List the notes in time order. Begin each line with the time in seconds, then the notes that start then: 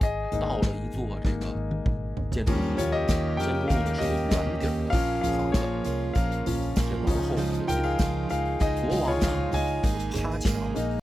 0.01 G#1 G#4 D#5, kick, closed hi-hat
0.32 G#1 G#3 A#3 D#4, closed hi-hat, floor tom
0.62 G#1, kick, snare, closed hi-hat
0.94 G#1, closed hi-hat
1.24 G#1 G#3 A#3 D#4, kick, snare
1.40 snare
1.55 G#1
1.71 high tom
1.86 G#1, kick, mid tom
2.17 G#1, floor tom
2.32 floor tom
2.46 D#2 D#3 F3 G3 A#3 C#4 G4, kick, crash, tambourine
2.62 tambourine
2.77 D#2 A#3 C#4 F4 G4 C#5, floor tom, hi-hat pedal, open hi-hat, tambourine
2.92 G4 D#5
3.08 D#2 D#3 A#3 C#4 G4, kick, snare, hi-hat pedal, open hi-hat, tambourine
3.37 F2 A#3 C#4 G4 A#4 G5, hi-hat pedal, open hi-hat, tambourine
3.55 open hi-hat
3.68 D#2 D#3 A#3 C#4 G4 A#4 F5, kick, hi-hat pedal, open hi-hat, tambourine
3.86 hi-hat pedal
3.98 D#2 C#4 G4 D#5, snare, floor tom, hi-hat pedal, open hi-hat, tambourine
4.02 A#3
4.17 tambourine
4.29 D#2 D#3 A#3 C#4 G4 D#5, kick, snare, hi-hat pedal, open hi-hat, tambourine
4.33 G4
4.47 floor tom
4.61 D#2 A#3 C#4 G4, floor tom, hi-hat pedal, open hi-hat, tambourine
4.90 A#1 A#2 F3 A#3 C#4 F5, kick, hi-hat pedal, open hi-hat, tambourine
4.94 C#4 F4 A#4
5.07 tambourine
5.21 A#1 A#3 C#4 F4 F5, floor tom, hi-hat pedal, open hi-hat, tambourine
5.26 G#4
5.39 tambourine
5.52 A#1 A#2 F3 A#3 F4 C#5, kick, snare, hi-hat pedal, open hi-hat, tambourine
5.56 C#4 F4
5.84 C2 A#3 C#4 F4, hi-hat pedal, open hi-hat, tambourine
6.00 open hi-hat
6.13 A#1 F3 A#3 C#4 A#4 F5, kick, hi-hat pedal, open hi-hat, tambourine
6.18 F4
6.31 hi-hat pedal
6.46 A#1 F3 A#3 C#4 F4, floor tom, hi-hat pedal, open hi-hat, tambourine
6.62 tambourine
6.76 A#1 A#2 F3 A#3 C#4 F4, kick, snare, hi-hat pedal, open hi-hat, tambourine
6.92 floor tom
7.06 C#2 F3 G#3 C#4 D#4 F4, kick, hi-hat pedal, open hi-hat, tambourine
7.22 open hi-hat, tambourine
7.37 C#3 F3 G#3 D#4 F4, hi-hat pedal, open hi-hat, tambourine
7.53 hi-hat pedal, tambourine
7.67 C#2 G#3 D#4 F4 A#4 G5, floor tom, hi-hat pedal, open hi-hat, tambourine
7.83 G#4 F5, tambourine
7.98 C#2 C#3 F3 G#3 D#4 F4, kick, snare, hi-hat pedal, open hi-hat, tambourine
8.29 C#2 G#3 D#4 F4 G#4 F5, hi-hat pedal, open hi-hat, tambourine
8.45 open hi-hat
8.59 C#2 F3 G#3 D#4 F4 G#4 D#5, kick, hi-hat pedal, open hi-hat, tambourine
8.76 hi-hat pedal
8.90 C#2 G#3 D#4 F4, snare, floor tom, hi-hat pedal, open hi-hat, tambourine
9.07 F4 C#5, tambourine
9.20 C#2 C#3 F3 G#3 D#4 F4 G#4 F5, kick, snare, hi-hat pedal, open hi-hat, tambourine
9.38 floor tom
9.52 C#2 G#3 D#4 F4 D#5 G#5, floor tom, hi-hat pedal, open hi-hat, tambourine
9.68 tambourine
9.83 G#1 G#3 A#3 D#4 G#4, kick, hi-hat pedal, open hi-hat, tambourine
9.99 hi-hat pedal, tambourine
10.14 G#1 A#3 D#4 G#4, floor tom, hi-hat pedal, open hi-hat, tambourine
10.32 tambourine
10.44 G#1 G#3 A#3 D#4 G#4, kick, snare, hi-hat pedal, open hi-hat, tambourine
10.74 A#1 G#3 A#3 D#4 G#4, hi-hat pedal, open hi-hat, tambourine
10.91 open hi-hat